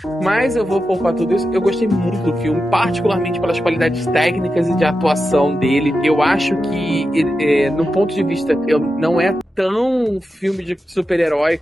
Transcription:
\new Staff \with { instrumentName = "Upright piano" } { \time 3/4 \key ees \minor \tempo 4 = 96 << { r8 bes'4 r4. | r8 bes'4 r4. | r8 fis'4 r4. | r8 f'4 r4. |
r8 ges'4 r4. | } \\ { ees4 ges'8 bes8 ges'8 bes'8 | bes,4 f'8 f8 f'8 bes'8 | b,4 dis'8 fis8 dis'8 fis'8 | des4 des'8 aes8 des'8 f'8 |
ees4 des'8 bes8 des'8 ges'8 | } >> }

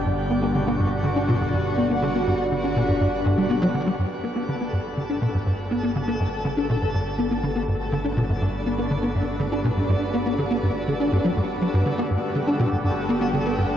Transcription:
<<
  \new Staff \with { instrumentName = "Synth texture" } { \time 4/4 \key g \major \tempo 4 = 122 r1 | r1 | <a a'>1~ | <a a'>1 |
d'1~ | d'1 | a'1 | }
  \new Staff \with { instrumentName = "Analog synth pad" } { \time 4/4 \key g \major << { fis'1~ | fis'1 | g'1~ | g'1 |
b'1~ | b'1 | g'1 | } \\ { <b, d g d'>1~ | <b, d g d'>1 | <d g b fis'>1~ | <d g b fis'>1~ |
<d g b fis'>1~ | <d g b fis'>1~ | <d g b fis'>1 | } >> }
  \new Staff \with { instrumentName = "Analog synth bass" } { \clef bass \time 4/4 \key g \major g,16 r16 b16 b16 d16 b16 g,16 r16 d16 d'16 b,16 g,16 g,16 r16 b16 b16 | d16 b16 g,16 r16 d16 d'16 b,16 g,16 g,16 r16 g,16 g16 b16 fis16 d16 g16 | g,16 r16 b16 b16 d16 b16 g,16 r16 d16 d'16 b,16 g,16 g,16 r16 b16 b16 | d16 b16 g,16 r16 d16 d'16 b,16 g,16 g,16 r16 b16 b16 d16 b16 g,16 r16 |
d16 d'16 b,16 g,16 g,16 r16 b16 b16 d16 b16 g,16 r16 d16 d'16 b,16 g,16 | g,16 r16 b16 b16 d16 b16 g,16 r16 d16 d'16 g,16 fis16 g,16 r16 fis16 g,16 | d16 b16 g,16 r16 d16 d'16 b,16 g,16 g,16 r16 b16 b16 d16 b16 g,16 r16 | }
  \new Staff \with { instrumentName = "Analog synth bass" } { \clef bass \time 4/4 \key g \major g,,1~ | g,,1 | g,,1~ | g,,1~ |
g,,1~ | g,,1 | g,,1 | }
>>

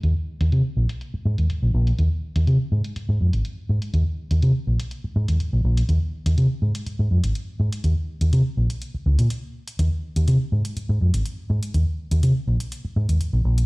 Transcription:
<<
  \new Staff \with { instrumentName = "Fingered electric bass" } { \clef bass \time 4/4 \key c \phrygian \tempo 4 = 123 ees,16 r8 ees,16 c16 r16 bes,,16 r8. aes,16 ees,16 r16 bes,,16 bes,,16 r16 | ees,16 r8 ees,16 c16 r16 aes,16 r8 aes,16 f,16 aes,,16 r8 aes,16 r16 | ees,16 r8 ees,16 c16 r16 bes,,16 r8. aes,16 ees,16 r16 bes,,16 bes,,16 r16 | ees,16 r8 ees,16 c16 r16 aes,16 r8 aes,16 f,16 aes,,16 r8 aes,16 r16 |
ees,16 r8 ees,16 c16 r16 bes,,16 r8. des,16 bes,16 r4 | ees,16 r8 ees,16 c16 r16 aes,16 r8 aes,16 f,16 aes,,16 r8 aes,16 r16 | ees,16 r8 ees,16 c16 r16 bes,,16 r8. aes,16 ees,16 r16 bes,,16 bes,,16 r16 | }
  \new DrumStaff \with { instrumentName = "Drums" } \drummode { \time 4/4 hh8. hh16 hh8. hh16 hh8. hh16 hh8. hh16 | hh8. hh16 hh8. hh16 hh8. hh16 hh8. hh16 | hh8. hh16 hh8. hh16 hh8. hh16 hh8. hh16 | hh8. hh16 hh8. hh16 hh8. hh16 hh8. hh16 |
hh8. hh16 hh8. hh16 hh8. hh16 hh8. hh16 | hh8. hh16 hh8. hh16 hh8. hh16 hh8. hh16 | hh8. hh16 hh8. hh16 hh8. hh16 hh8. hh16 | }
>>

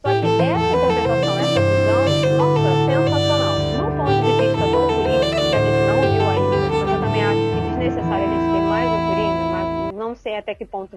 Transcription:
<<
  \new Staff \with { instrumentName = "Fiddle" } { \time 6/8 \key a \dorian \tempo 4. = 121 g'8 a'8 c''8 a'8 b'8 a'8 | c''8 d''8 d''8 c''4. | d''8 c''8 b'8 a'4 c''8 | d''2 r4 |
g'8 a'8 c''8 a'8 b'8 a'8 | c''8 d''16. e''32 d''8 c''4. | g'8 a'8 b'8 g'8 a'8 g'8 | a'2 r4 |
e'2.~ | e'2. | }
  \new Staff \with { instrumentName = "Harp" } { \time 6/8 \key a \dorian a,8 <e a c'>8 <e a c'>8 e,8 <e a c'>8 <e a c'>8 | c8 <c' d' e'>8 <c' d' e'>8 g,8 <c' d' e'>8 <c' d' e'>8 | d8 <d' e' fis'>8 <d' e' fis'>8 a,8 <d' e' fis'>8 <d' e' fis'>8 | g,8 <b d' g'>8 <b d' g'>8 d,8 <b d' g'>8 <b d' g'>8 |
a,8 <a c' e'>8 <a c' e'>8 e,8 <a c' e'>8 <a c' e'>8 | d,8 <a d' fis'>8 <a d' fis'>8 a,8 <a d' fis'>8 <a d' fis'>8 | g,8 <g b d'>8 <g b d'>8 d,8 <g b d'>8 <g b d'>8 | a,8 <a c' e'>8 <a c' e'>8 e,8 <a c' e'>8 <a c' e'>8 |
<a,, e, e a c'>2.~ | <a,, e, e a c'>2. | }
>>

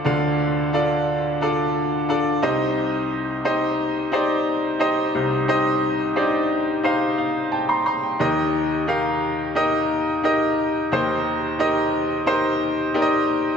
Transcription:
<<
  \new Staff \with { instrumentName = "Upright piano" } { \time 4/4 \key c \dorian \tempo 4 = 88 << { r1 | r1 | r2 r8 f''8 <g'' a''>16 <bes'' c'''>16 <bes'' c'''>16 g''16~ | g''16 r2. r8. |
r1 | } \\ { <d' f' a' f''>4 <d' f' a' d''>4 <d' f' a' d''>4 <d' f' a' d''>8 <ees' g' c'' ees''>8~ | <ees' g' c'' ees''>8. r16 <ees' g' c'' ees''>4 <ees' g' c'' d''>4 <ees' g' c'' ees''>4 | <ees' g' c'' ees''>4 <d' ees' g' c'' d''>4 <ees' g' c'' f''>4 r4 | <ees' g' bes' ees''>4 <ees' g' bes' f''>4 <ees' g' bes' ees''>4 <ees' g' bes' ees''>4 |
<ees' g' bes' c''>4 <ees' g' bes' ees''>4 <ees' g' bes' c''>4 <ees' g' bes' d'' ees''>4 | } >> }
  \new Staff \with { instrumentName = "Upright piano" } { \clef bass \time 4/4 \key c \dorian <d, d>2.~ <d, d>8 <c, c>8~ | <c, c>2.~ <c, c>8 <c, c>8~ | <c, c>2.~ <c, c>8 r8 | <ees, ees>1 |
<ees, ees>1 | }
>>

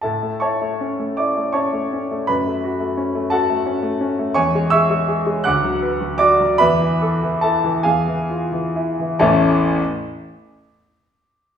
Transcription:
<<
  \new Staff \with { instrumentName = "Grand piano" } { \time 6/8 \key a \major \tempo 4. = 52 <a' e'' a''>8 <cis'' a'' cis'''>4 <d'' d'''>8 <cis'' a'' cis'''>4 | <b' b''>4. <a' fis'' a''>4. | <cis'' gis'' cis'''>8 <e'' cis''' e'''>4 <fis'' d''' fis'''>4 <d'' d'''>8 | <b' e'' b''>4 <a' a''>8 <gis' f'' gis''>4. |
<a,, e, e a cis' e' a''>8 r2 r8 | }
  \new Staff \with { instrumentName = "Grand piano" } { \time 6/8 \key a \major a,16 a16 e'16 a16 cis'16 a16 e'16 a16 cis'16 a16 cis'16 a16 | fis,16 a16 fis'16 a16 cis'16 a16 fis'16 a16 cis'16 a16 cis'16 a16 | e,16 gis16 gis'16 gis16 gis'16 gis16 d,16 fis16 b'16 fis16 fis'16 fis16 | e,16 e16 a'16 e16 e'16 e16 e,16 e16 f'16 e16 e'16 e16 |
r2. | }
>>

